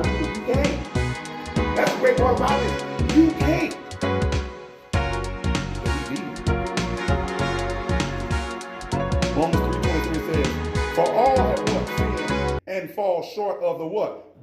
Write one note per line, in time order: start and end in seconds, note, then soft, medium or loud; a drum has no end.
0.00 0.73 G#3 medium
0.00 0.73 D#4 medium
0.00 0.33 D#4 medium
0.00 0.74 F#4 medium
0.00 0.33 F#4 medium
0.00 0.33 G#4 medium
0.00 0.74 B4 medium
0.00 kick loud
0.00 closed hi-hat medium
0.04 0.30 B1 loud
0.04 2.47 D#3 medium
0.04 4.29 B3 medium
0.04 2.47 G#4 medium
0.04 0.33 B4 loud
0.24 closed hi-hat medium
0.35 closed hi-hat medium
0.54 0.63 C#2 medium
0.54 kick medium
0.54 closed hi-hat soft
0.64 0.82 B1 medium
0.64 snare loud
0.64 closed hi-hat medium
0.85 closed hi-hat soft
0.95 1.12 B2 loud
0.95 1.18 D#4 medium
0.95 1.18 F#4 medium
0.95 1.18 G#4 medium
0.95 1.18 B4 medium
0.95 kick medium
0.95 open hi-hat medium
1.15 closed hi-hat medium
1.25 closed hi-hat medium
1.46 1.51 D#2 soft
1.46 closed hi-hat medium
1.56 1.73 D#2 loud
1.56 2.04 G#3 medium
1.56 1.79 D#4 medium
1.56 2.04 D#4 medium
1.56 1.79 F#4 medium
1.56 2.04 F#4 medium
1.56 1.80 G#4 medium
1.56 1.80 B4 medium
1.56 2.04 B4 medium
1.56 kick medium
1.56 closed hi-hat medium
1.76 closed hi-hat medium
1.87 snare loud
1.87 closed hi-hat medium
2.07 closed hi-hat medium
2.18 2.35 F#2 medium
2.18 2.42 G#3 medium
2.18 2.43 D#4 medium
2.18 2.43 F#4 medium
2.18 2.43 C#5 medium
2.18 kick loud
2.18 closed hi-hat medium
2.37 2.47 B1 medium
2.37 closed hi-hat medium
2.48 2.74 C#2 loud
2.48 4.31 C#3 medium
2.48 3.37 G#3 medium
2.48 2.77 C#4 medium
2.48 3.37 C#4 medium
2.48 2.58 F4 medium
2.48 2.78 F#4 medium
2.48 4.31 F#4 medium
2.48 2.78 G#4 medium
2.48 2.78 B4 loud
2.48 3.37 B4 loud
2.48 closed hi-hat medium
2.56 3.40 F#4 medium
2.68 closed hi-hat medium
2.79 closed hi-hat medium
2.99 3.08 D#2 medium
2.99 kick medium
2.99 closed hi-hat soft
3.09 3.27 C#2 loud
3.09 snare loud
3.09 closed hi-hat medium
3.30 closed hi-hat soft
3.40 3.57 C#3 loud
3.40 3.63 C#4 medium
3.40 3.63 F#4 medium
3.40 3.63 G#4 medium
3.40 3.63 B4 medium
3.40 kick loud
3.40 closed hi-hat medium
3.60 closed hi-hat soft
3.71 closed hi-hat medium
3.91 3.96 F#2 medium
3.91 closed hi-hat medium
4.01 4.19 F#2 loud
4.01 4.33 G#3 medium
4.01 4.24 C#4 medium
4.01 4.33 C#4 medium
4.01 4.25 F#4 medium
4.01 4.33 F#4 medium
4.01 4.25 G#4 medium
4.01 4.25 B4 medium
4.01 4.33 B4 medium
4.01 closed hi-hat medium
4.22 kick loud
4.22 closed hi-hat medium
4.32 kick loud
4.32 snare medium
4.93 5.36 F#1 loud
4.93 9.49 F#3 medium
4.93 5.82 F#3 medium
4.93 9.49 A#3 medium
4.93 5.16 C#4 loud
4.93 5.82 C#4 medium
4.93 9.49 F4 medium
4.93 5.17 F4 medium
4.93 5.82 F4 medium
4.93 5.17 F#4 medium
4.93 5.17 A#4 loud
4.93 5.82 A#4 medium
4.93 kick loud
4.93 closed hi-hat medium
5.13 closed hi-hat medium
5.24 closed hi-hat medium
5.44 5.53 A#1 medium
5.44 5.60 C#4 medium
5.44 5.60 F4 medium
5.44 5.60 F#4 medium
5.44 5.60 A#4 medium
5.44 kick medium
5.44 closed hi-hat soft
5.55 5.81 F#1 loud
5.55 snare loud
5.55 closed hi-hat medium
5.75 closed hi-hat soft
5.86 6.08 C#4 medium
5.86 6.08 F4 medium
5.86 6.09 F#4 medium
5.86 6.09 A#4 medium
5.86 kick loud
5.86 open hi-hat medium
6.06 closed hi-hat medium
6.16 closed hi-hat medium
6.36 6.41 F#1 soft
6.36 closed hi-hat medium
6.47 6.64 F#1 loud
6.47 6.94 F#3 medium
6.47 6.94 C#4 medium
6.47 6.94 F4 medium
6.47 6.94 A#4 medium
6.47 kick medium
6.47 closed hi-hat medium
6.67 closed hi-hat medium
6.77 6.95 A#1 loud
6.77 snare loud
6.77 closed hi-hat medium
6.97 7.13 C#4 medium
6.97 7.13 F4 medium
6.97 7.13 F#4 medium
6.97 7.13 A#4 medium
6.97 closed hi-hat medium
7.08 7.25 F1 medium
7.08 7.33 F#3 medium
7.08 7.33 C#4 medium
7.08 7.33 F4 medium
7.08 7.33 G#4 medium
7.08 kick loud
7.08 closed hi-hat medium
7.28 7.38 C#4 medium
7.28 7.38 F4 medium
7.28 7.38 F#4 medium
7.28 7.38 A#4 medium
7.28 closed hi-hat medium
7.39 7.81 F#1 loud
7.39 8.27 F#3 medium
7.39 7.61 C#4 medium
7.39 8.27 C#4 medium
7.39 7.62 F4 medium
7.39 8.27 F4 medium
7.39 7.62 F#4 medium
7.39 7.62 A#4 loud
7.39 8.27 C#5 loud
7.39 closed hi-hat medium
7.59 closed hi-hat medium
7.70 closed hi-hat medium
7.89 7.98 A#1 medium
7.89 8.05 C#4 medium
7.89 8.05 F4 medium
7.89 8.05 F#4 medium
7.89 8.05 A#4 medium
7.89 kick medium
7.89 closed hi-hat soft
8.00 8.26 F#1 medium
8.00 snare loud
8.00 closed hi-hat medium
8.20 closed hi-hat soft
8.30 8.53 C#4 medium
8.30 8.53 F4 medium
8.30 8.53 F#4 medium
8.30 8.53 A#4 medium
8.30 kick medium
8.30 open hi-hat medium
8.51 closed hi-hat medium
8.61 closed hi-hat medium
8.81 8.86 F#1 soft
8.81 closed hi-hat medium
8.92 9.09 F#1 loud
8.92 9.38 F#3 medium
8.92 9.39 C#4 medium
8.92 9.39 F4 medium
8.92 9.01 B4 medium
8.92 closed hi-hat medium
9.00 9.42 C#5 medium
9.12 kick loud
9.12 closed hi-hat medium
9.22 9.39 A#1 loud
9.22 snare loud
9.22 closed hi-hat medium
9.42 closed hi-hat medium
9.53 10.21 B1 loud
9.53 12.26 D#3 medium
9.53 10.53 G#3 medium
9.53 12.26 B3 medium
9.53 10.53 D#4 medium
9.53 10.53 F#4 medium
9.53 12.26 G#4 medium
9.53 10.53 B4 loud
9.53 kick loud
9.53 closed hi-hat medium
9.73 closed hi-hat medium
9.83 10.06 D#4 loud
9.83 10.06 F#4 medium
9.83 10.06 G#4 medium
9.83 10.06 B4 loud
9.83 kick loud
9.83 closed hi-hat medium
10.04 closed hi-hat medium
10.14 closed hi-hat medium
10.34 10.43 B1 medium
10.34 10.50 D#4 medium
10.34 10.50 F#4 medium
10.34 10.50 G#4 medium
10.34 10.50 B4 medium
10.34 kick medium
10.34 closed hi-hat soft
10.44 10.71 D#2 loud
10.44 snare loud
10.44 closed hi-hat medium
10.65 closed hi-hat soft
10.75 10.98 D#4 medium
10.75 10.98 F#4 medium
10.75 10.98 G#4 medium
10.75 10.98 B4 medium
10.75 kick loud
10.75 open hi-hat medium
10.95 closed hi-hat medium
11.06 closed hi-hat medium
11.26 11.31 B1 medium
11.26 closed hi-hat medium
11.36 11.53 B1 loud
11.36 11.83 G#3 medium
11.36 11.84 D#4 medium
11.36 11.84 F#4 medium
11.36 11.84 B4 medium
11.36 kick medium
11.36 closed hi-hat medium
11.57 closed hi-hat medium
11.67 11.84 B1 loud
11.67 snare loud
11.67 closed hi-hat medium
11.87 12.03 D#4 medium
11.87 12.03 F#4 medium
11.87 12.03 G#4 medium
11.87 12.03 B4 medium
11.87 closed hi-hat medium
11.98 12.15 B1 loud
11.98 12.22 G#3 medium
11.98 12.22 D#4 medium
11.98 12.23 F#4 medium
11.98 12.23 B4 medium
11.98 kick loud
11.98 closed hi-hat medium
12.17 12.33 D#4 medium
12.17 12.27 F#4 medium
12.17 12.27 G#4 medium
12.17 12.28 B4 medium
12.17 closed hi-hat medium
12.27 12.59 C#2 loud
12.27 12.59 C#3 medium
12.27 12.59 F#3 medium
12.27 12.59 G#3 medium
12.27 12.59 B3 medium
12.27 12.51 C#4 loud
12.27 12.59 C#4 medium
12.27 12.51 F#4 medium
12.27 12.59 F#4 medium
12.27 12.51 G#4 medium
12.27 12.51 B4 loud
12.27 12.59 B4 loud
12.27 closed hi-hat medium
12.48 closed hi-hat medium